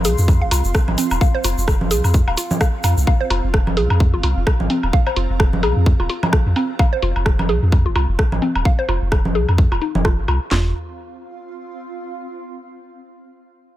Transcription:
Already playing: C4 F4 F5 C6
0.05 C2 G#4, open hi-hat, shaker
0.18 F2, shaker
0.28 kick, low woodblock, shaker
0.42 F1 F5
0.51 C2 F4, open hi-hat, low woodblock, shaker
0.64 F1, shaker
0.74 kick, cross-stick, shaker
0.88 G#1, low conga, low woodblock
0.98 C4, open hi-hat, shaker
1.10 D#1, low woodblock, shaker
1.21 F5, kick, shaker
1.35 C5
1.44 F1 F4, open hi-hat, low woodblock, shaker
1.58 F1, shaker
1.68 kick, cross-stick, low woodblock, shaker
1.81 low conga
1.91 C2 G#4, open hi-hat, shaker
2.04 F2, low woodblock, shaker
2.14 kick, shaker
2.28 D#1 F5, low woodblock
2.37 F4, open hi-hat, shaker
2.51 low conga, shaker
2.61 F5, kick, cross-stick, low woodblock, shaker
2.84 F2 F5, open hi-hat, low woodblock, shaker
2.97 C2, shaker
3.07 F5, kick, low woodblock
3.21 C5
3.30 F1 F4, open hi-hat, low woodblock
3.44 F1
3.53 A#5, kick, cross-stick
3.67 low conga, low woodblock
3.77 C2 G#4, open hi-hat
3.90 F2, low woodblock
4.00 kick
4.14 F1 F4
4.23 C2 F4, open hi-hat, low woodblock
4.37 F1
4.47 kick, cross-stick, low woodblock
4.60 G#1, low conga
4.70 C4, open hi-hat
4.83 D#1, low woodblock
4.93 F5, kick
5.07 C5, low woodblock
5.16 F1 F4, open hi-hat
5.30 F1
5.40 kick, cross-stick, low woodblock
5.53 low conga
5.63 C2 G#4, open hi-hat, low woodblock
5.76 F2
5.86 kick
6.00 D#1 F4, low woodblock
6.10 F4, open hi-hat
6.23 low conga, low woodblock
6.33 kick, cross-stick
6.46 F2
6.56 C4, open hi-hat, low woodblock
6.79 F5, kick, low woodblock
6.93 C5
7.02 F1 F4, open hi-hat
7.16 F1, low woodblock
7.26 kick, cross-stick
7.39 low conga, low woodblock
7.49 C2 G#4, open hi-hat
7.63 F2
7.72 kick, low woodblock
7.86 F1 F4
7.96 C2 F4, open hi-hat, low woodblock
8.09 F1
8.19 kick, cross-stick
8.32 G#1, low conga, low woodblock
8.42 C4, open hi-hat
8.55 D#1, low woodblock
8.65 F5, kick
8.79 C5
8.89 F1 F4, open hi-hat, low woodblock
9.02 F1
9.12 kick, cross-stick, low woodblock
9.25 low conga
9.35 C2 G#4, open hi-hat
9.49 F2, low woodblock
9.58 kick
9.72 F1 F4, low woodblock
9.82 D#4, open hi-hat
9.95 F1, low conga
10.05 F4, kick, cross-stick, low woodblock
10.18 G#1
10.28 C2 F4, open hi-hat, low woodblock
10.51 F1 C4 F4, snare, clap, floor tom
10.60 F4
10.67 F5
10.73 C6

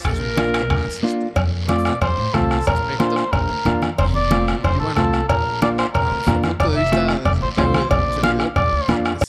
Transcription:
0.04 A#1 A#4, bombo low, bombo rim, high conga, high timbale, long guiro
0.37 A#3 D4 F4, bombo rim, high conga, high timbale, short guiro
0.54 bombo rim, high timbale, short guiro
0.70 D2, bombo low, bombo rim, high conga, high timbale, long guiro
0.87 F2
1.03 A#3 D4 F4
1.35 F2, bombo low, bombo rim, cowbell, high conga, long guiro
1.68 A3 C4 F4 D5, bombo rim, high conga, short guiro
1.85 bombo rim, short guiro
2.01 F2 C5, bombo low, bombo rim, cowbell, high conga, long guiro
2.18 A2
2.34 C2 A3 C4 F4 A4, bombo low, bombo rim, high conga, short guiro
2.51 bombo rim, short guiro
2.67 A#1 A#4, bombo low, bombo rim, cowbell, high conga, long guiro
2.99 A#3 D4 F4 C5, bombo rim, high conga, short guiro
3.16 bombo rim, short guiro
3.32 A#1 A#4, bombo low, bombo rim, cowbell, high conga, long guiro
3.49 D2
3.65 F2 A#3 D4 F4, bombo rim, high conga, low conga, short guiro
3.82 bombo rim, high conga, short guiro
3.98 F1 C5, bombo low, bombo rim, cowbell, high conga, long guiro
4.14 D5, high conga
4.31 A3 C4 F4, bombo rim, high conga, short guiro
4.48 bombo rim, short guiro
4.63 F1 C5, bombo low, bombo rim, cowbell, high conga, long guiro
4.79 A1 A4
4.95 C2 A3 C4 F4 A4, bombo low, bombo rim, high conga, short guiro
5.13 bombo rim, short guiro
5.29 A#1 A#4, bombo low, bombo rim, cowbell, high conga, long guiro
5.62 A#3 D4 F4 D5, bombo rim, high conga, short guiro
5.78 C5, bombo rim, short guiro
5.94 A#1 A#4, bombo low, bombo rim, cowbell, high conga, long guiro
6.11 D2
6.27 F2 A#3 D4 F4, bombo low, bombo rim, high conga, low conga, short guiro
6.43 bombo rim, high conga, short guiro
6.60 F1 D5, bombo low, bombo rim, cowbell, high conga, long guiro
6.76 E5
6.92 A3 C4 F4, bombo rim, high conga, short guiro
7.08 bombo rim, short guiro
7.25 F1 D5, bombo low, bombo rim, cowbell, high conga, long guiro
7.41 A1 C5
7.57 C2 A3 C4 F4 C5, bombo low, bombo rim, high conga, low timbale, short guiro
7.74 bombo rim, high conga, short guiro
7.90 A#1 D5, bombo low, bombo rim, cowbell, high conga, long guiro
8.23 A#3 D4 F4 F5, bombo rim, high conga, short guiro
8.40 bombo rim, short guiro
8.56 A#1 D5, bombo low, bombo rim, cowbell, high conga, long guiro
8.72 D2
8.88 F2 A#3 D4 F4, bombo rim, high conga, low conga, short guiro
9.05 bombo rim, short guiro

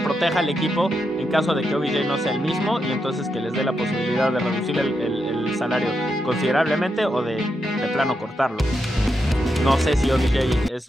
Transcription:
Already playing: D#3 F#3 G#3 B3 D#4 F#4 G#4 B4
0.09 B3
0.33 G#4
0.57 F#3
0.68 G#3
0.92 G#3 D#4 F#4 G#4 B4
1.64 G#3
1.88 G#3
2.01 B3
2.25 G#4
2.49 F#3
2.60 G#3
2.84 G#3
3.56 G#3
3.80 G#3
3.93 B3
4.17 G#4
4.41 F#3
4.52 G#3
4.75 G#3 D#4 F#4 G#4 B4
5.48 G#3
5.72 G#3
5.85 B3
6.09 G#4
6.33 F#3
6.44 G#3
6.68 G#3
7.40 G#3
7.64 G#3
7.77 B3
8.01 G#4
8.59 D#3 F#3 G#3 B3 D#4 F#4 G#4 B4, kick, ride, downlifter
8.72 snare
8.84 ride
8.97 G#1
9.08 snare, ride
9.21 D#2
9.32 G#3 D#4 F#4 G#4 B4, kick, ride
9.45 snare
9.56 G#3, ride
9.69 B3, snare
9.81 ride
9.93 C#2 G#4, kick
10.03 snare, ride
10.17 F#3, snare
10.27 G#1 G#3, kick, ride
10.41 ride
10.51 G#3 D#4 F#4 G#4 B4, kick, ride
10.65 snare

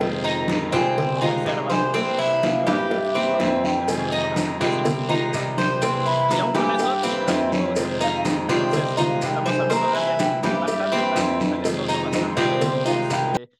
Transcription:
Already playing: F2
0.00 C3 D#3 G#3 C4 F4, cowbell, high conga, long guiro
0.24 D#4, high conga
0.48 D#3 G#3 C4 F4, cowbell, high conga, short guiro
0.72 C2 D#3 G#3 C4 F4 G#5, high conga, short guiro
0.97 muted steel-string acoustic guitar stroke, cowbell, high conga, low conga, long guiro
1.21 D#3 G#3 C4 D#4 F4 F5, high conga, low conga
1.46 C2 D#3 G#3 C4 F4, cowbell, high conga, short guiro
1.70 C5 G#5, high conga, short guiro
1.94 C3 E3 A#3 C4 E4, cowbell, high conga, long guiro
2.19 E4, high conga
2.42 E3 A#3 C4 E4 F5, cowbell, high conga, short guiro
2.67 G2 E3 A#3 C4 E4 G4 D#5, cowbell, high conga, short guiro
2.91 E5, muted steel-string acoustic guitar stroke, cowbell, high conga, long guiro
3.15 E3 A#3 C4 E4, high conga
3.39 F2 E3 A#3 C4 E4, cowbell, high conga, short guiro
3.64 G5, high conga, short guiro
3.88 C3 D#3 G#3 C4 F4 G#5, cowbell, high conga, long guiro, maracas
4.12 D#4 D#5, high conga
4.36 D#3 G#3 C4 F4, cowbell, high conga, short guiro, maracas
4.60 C2 D#3 G#3 C4 F4, high conga, short guiro, maracas
4.84 muted steel-string acoustic guitar stroke, cowbell, high conga, low conga, long guiro, maracas
5.08 D#3 G#3 C4 D#4 F4, high conga, low conga
5.33 C2 D#3 G#3 C4 F4, cowbell, high conga, short guiro, maracas
5.57 C5, high conga, short guiro, maracas
5.82 C3 E3 A#3 C4 E4 C6, cowbell, high conga, long guiro, maracas
6.06 E4 B5, high conga
6.30 E3 A#3 C4 E4 A#5, cowbell, high conga, short guiro, maracas
6.54 G2 E3 A#3 C4 E4 G4 G#5, cowbell, high conga, short guiro, maracas
6.79 G5, muted steel-string acoustic guitar stroke, cowbell, high conga, long guiro, maracas
7.03 E3 A#3 C4 E4 F5, high conga, maracas
7.27 F2 E3 A#3 C4 E4 E5, cowbell, high conga, short guiro, maracas
7.52 C#5, high conga, short guiro, maracas
7.76 C3 D#3 G#3 C4 F4 C5, cowbell, high conga, long guiro, maracas
8.01 D#4 F5, high conga, maracas
8.24 D#3 G#3 C4 F4, cowbell, high conga, short guiro, maracas
8.49 C2 D#3 G#3 C4 F4, high conga, short guiro, maracas
8.73 D#5, muted steel-string acoustic guitar stroke, cowbell, high conga, low conga, long guiro, maracas
8.97 D#3 G#3 C4 D#4 F4 F5, high conga, low conga, maracas
9.22 C2 D#3 G#3 C4 F4 G5, cowbell, high conga, short guiro, maracas
9.46 C5 G#5, high conga, short guiro, maracas
9.70 C3 E3 A#3 C4 E4 A#5, cowbell, long guiro, maracas
9.95 E4 G#5, high conga
10.18 E3 A#3 C4 E4 G5, cowbell, high conga, short guiro, maracas
10.43 G2 E3 A#3 C4 E4 G4 E5, cowbell, high conga, short guiro, maracas
10.67 muted steel-string acoustic guitar stroke, cowbell, high conga, long guiro, maracas
10.92 E3 A#3 C4 E4, high conga
11.16 F2 E3 A#3 C4 E4, cowbell, high conga, short guiro, maracas
11.40 high conga, short guiro, maracas
11.64 C3 D#3 G#3 C4 F4, cowbell, high conga, long guiro, maracas
11.89 D#4, high conga, maracas
12.13 D#3 G#3 C4 F4 C5, cowbell, high conga, short guiro, maracas
12.37 C2 D#3 G#3 C4 F4, high conga, short guiro, maracas
12.61 muted steel-string acoustic guitar stroke, cowbell, high conga, low conga, long guiro, maracas
12.85 D#3 G#3 C4 D#4 F4 F5, high conga, maracas
13.10 C2 D#3 G#3 C4 F4 G5, cowbell, high conga, short guiro, maracas
13.34 high conga

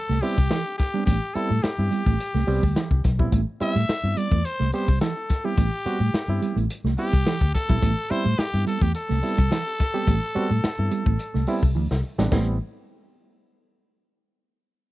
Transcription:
Already playing: A4
0.09 C2 A3, snare
0.21 G3 B3 C4 E4 G4, open hi-hat
0.37 C2 G3, kick
0.51 E3 C4 E4, snare, closed hi-hat
0.66 C4 D4
0.78 G4, muted clean electric guitar stroke, kick, snare, closed hi-hat
0.94 G3 B3 C4 D4
1.05 A1 A3 G4, kick, closed hi-hat
1.34 G3 B3 C4 E4 A4, muted clean electric guitar stroke, muted fingered electric bass stroke, closed hi-hat
1.50 A2 G3
1.63 C4 E4 G4, muted clean electric guitar stroke, muted fingered electric bass stroke, snare, closed hi-hat
1.78 G2 G3 B3 C4 E4
1.91 G3, closed hi-hat
2.06 A1 A3, kick, closed hi-hat
2.20 closed hi-hat
2.34 C2 A3, snare
2.48 C2 G3 B3 C4 G4, muted clean electric guitar stroke, open hi-hat
2.62 D2 G3, kick
2.76 E3 E4, snare, closed hi-hat
2.91 C2 C4 E4, kick
3.04 B1, muted clean electric guitar stroke, kick, snare, closed hi-hat
3.19 A#1 G3 B3 C4 E4, kick
3.32 A1 A3, kick, closed hi-hat
3.60 G3 B3 C4 E4 E5, muted clean electric guitar stroke, muted fingered electric bass stroke, closed hi-hat
3.75 A2 G3, snare
3.89 muted clean electric guitar stroke, muted fingered electric bass stroke, snare, closed hi-hat
4.04 G2 G3 B3 C4 E4
4.17 G3 D5, closed hi-hat
4.31 E2 A3, kick
4.45 C5, closed hi-hat
4.60 C2 A3, snare
4.73 G3 B3 C4 G4 C5, muted clean electric guitar stroke, open hi-hat
4.88 C2 G3, kick
5.01 E3 C4 E4 A4, snare, closed hi-hat
5.16 C4 E4
5.30 muted clean electric guitar stroke, kick, snare, closed hi-hat
5.44 G3 B3 C4 E4 G4
5.58 A1 A3, kick, closed hi-hat
5.86 G3 B3 C4 F#4, muted fingered electric bass stroke, muted clean electric guitar stroke, closed hi-hat
6.00 A2 G3
6.14 C4 E4, muted clean electric guitar stroke, muted fingered electric bass stroke, snare, closed hi-hat
6.28 G2 G3 B3 C4 E4
6.42 G3, closed hi-hat
6.56 A1 A3, closed hi-hat
6.70 closed hi-hat
6.84 C2 A3, snare
6.98 G3 B3 C4 E4 G4, muted clean electric guitar stroke, open hi-hat
7.13 C2 G3, kick, closed hi-hat
7.26 E3, snare, closed hi-hat
7.41 D2 C4 E4, kick
7.54 A4, muted clean electric guitar stroke, kick, snare, closed hi-hat
7.69 A#1 G3 B3 C4 E4, kick
7.82 A1 A3, kick, closed hi-hat
8.10 G3 B3 C4 E4 C5, muted clean electric guitar stroke, muted fingered electric bass stroke, closed hi-hat
8.25 A2 G3
8.39 C4 E4 G4, muted fingered electric bass stroke, snare, closed hi-hat
8.53 G2 G3 B3 C4 E4
8.66 G3 A4, closed hi-hat
8.81 E2 A3 G4, kick, closed hi-hat
8.95 A4, closed hi-hat
9.09 C2 A3, snare
9.23 G3 B3 C4 E4, muted clean electric guitar stroke, open hi-hat
9.37 C2 G3, kick, closed hi-hat
9.51 E3 C4 F#4, snare, closed hi-hat
9.66 C4 G4
9.79 muted clean electric guitar stroke, kick, snare, closed hi-hat
9.94 G3 B3 C4 G4
10.07 A1 A3, kick, closed hi-hat
10.35 G3 B3 C4 F#4, muted clean electric guitar stroke, muted fingered electric bass stroke, closed hi-hat
10.50 A2 G3
10.63 C4 E4, muted clean electric guitar stroke, muted fingered electric bass stroke, snare, closed hi-hat
10.78 G2 G3 B3 C4 E4
10.91 G3, closed hi-hat
11.06 A1 A3, kick
11.19 closed hi-hat
11.34 C2 A3, snare
11.47 G3 B3 C4 E4, muted clean electric guitar stroke, open hi-hat
11.62 C2 G3, kick
11.75 D2 E3 C4 G4
11.90 C2 C4 E4, snare
12.03 muted clean electric guitar stroke
12.18 A1 G3 B3 C4 D4, snare
12.31 A1 G3 A3 B3 C4 E4, kick, snare, china

